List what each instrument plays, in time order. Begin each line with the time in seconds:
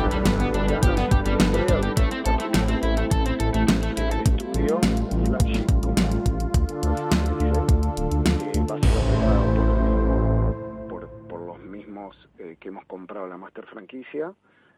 Already playing: analog synth pad G3 D4 A4 B4, impact
0.11 overdriven electric guitar G3, closed hi-hat
0.26 detuned saw bass G1, overdriven electric guitar G3, snare, closed hi-hat
0.40 overdriven electric guitar B3, closed hi-hat
0.54 detuned saw bass G1, overdriven electric guitar D4, closed hi-hat
0.68 overdriven electric guitar G3, closed hi-hat
0.83 detuned saw bass G1, overdriven electric guitar G4, kick, closed hi-hat
0.97 overdriven electric guitar B3, snare, closed hi-hat
1.11 detuned saw bass G1, overdriven electric guitar G4, kick, closed hi-hat
1.26 detuned saw bass G1, overdriven electric guitar G3, closed hi-hat
1.40 detuned saw bass G1, overdriven electric guitar G3, snare, closed hi-hat
1.54 overdriven electric guitar G3, closed hi-hat
1.68 detuned saw bass G1, overdriven electric guitar D4, kick, closed hi-hat
1.83 overdriven electric guitar G4, closed hi-hat
1.97 detuned saw bass A1, overdriven electric guitar A3, analog synth pad A3 C4 E4, kick, closed hi-hat
2.11 overdriven electric guitar C4, closed hi-hat
2.26 detuned saw bass A1, overdriven electric guitar A4, closed hi-hat
2.40 overdriven electric guitar A3, closed hi-hat
2.54 detuned saw bass A1, overdriven electric guitar A3, snare, closed hi-hat
2.68 overdriven electric guitar C4, closed hi-hat
2.83 detuned saw bass A1, overdriven electric guitar E4, closed hi-hat
2.97 overdriven electric guitar A3, closed hi-hat
3.11 detuned saw bass A1, overdriven electric guitar A4, kick, closed hi-hat
3.26 overdriven electric guitar C4, closed hi-hat
3.40 detuned saw bass A1, overdriven electric guitar A4, closed hi-hat
3.54 detuned saw bass A1, overdriven electric guitar A3, closed hi-hat
3.68 detuned saw bass A1, overdriven electric guitar A3, snare, closed hi-hat
3.83 overdriven electric guitar A3, closed hi-hat
3.97 detuned saw bass A1, overdriven electric guitar E4, closed hi-hat
4.11 overdriven electric guitar A4, closed hi-hat
4.26 detuned saw bass A1, analog synth pad G3 F4, kick, closed hi-hat
4.40 closed hi-hat
4.54 detuned saw bass A1, closed hi-hat
4.69 closed hi-hat
4.83 detuned saw bass A1, snare, closed hi-hat
4.97 closed hi-hat
5.11 detuned saw bass A1, closed hi-hat
5.26 closed hi-hat
5.40 detuned saw bass A1, kick, closed hi-hat
5.54 snare, closed hi-hat
5.69 detuned saw bass A1, kick, closed hi-hat
5.83 detuned saw bass A1, closed hi-hat
5.97 detuned saw bass A1, snare, closed hi-hat
6.12 closed hi-hat
6.26 detuned saw bass A1, kick, closed hi-hat
6.40 closed hi-hat
6.54 detuned saw bass D2, analog synth pad D3 D4 A4, kick, closed hi-hat
6.69 closed hi-hat
6.83 detuned saw bass D2, closed hi-hat
6.97 closed hi-hat
7.11 detuned saw bass D2, snare, closed hi-hat
7.26 closed hi-hat
7.40 detuned saw bass D2, closed hi-hat
7.54 closed hi-hat
7.69 detuned saw bass D2, kick, closed hi-hat
7.83 closed hi-hat
7.97 detuned saw bass D1, closed hi-hat
8.11 detuned saw bass D2, closed hi-hat
8.26 detuned saw bass D2, snare, closed hi-hat
8.40 closed hi-hat
8.54 detuned saw bass D2, closed hi-hat
8.68 closed hi-hat
8.83 detuned saw bass A1, analog synth pad A2 A3 E4 C5, kick, crash, impact